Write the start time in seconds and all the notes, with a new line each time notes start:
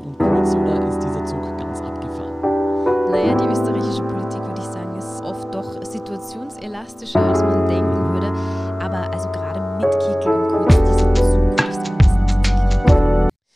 Already playing: E2 G3 B3 D4 F#4
0.20 E2 G3
0.26 B3 D4
0.32 F#4
2.43 D4 G4
2.86 F#4 B4
3.13 A4 D5
3.23 A2 B3
3.29 C4 E4
3.35 G4
7.15 F#2 A3
7.21 C#4 E4
7.28 G4
7.34 G#4
9.83 G#4 C#5
10.26 E4 A4
10.53 D#4 G#4
10.66 E1 E3 G3 B3 D4, kick
10.71 F#4 G4 A4 F#5, closed hi-hat, shaker
10.98 shaker
11.15 B4, shaker
11.58 cross-stick, closed hi-hat, shaker
11.85 shaker
12.00 F#1, kick, shaker
12.28 shaker
12.44 closed hi-hat, shaker
12.71 shaker
12.85 E1 B3 D4, kick, shaker
12.89 F#4 A4 D5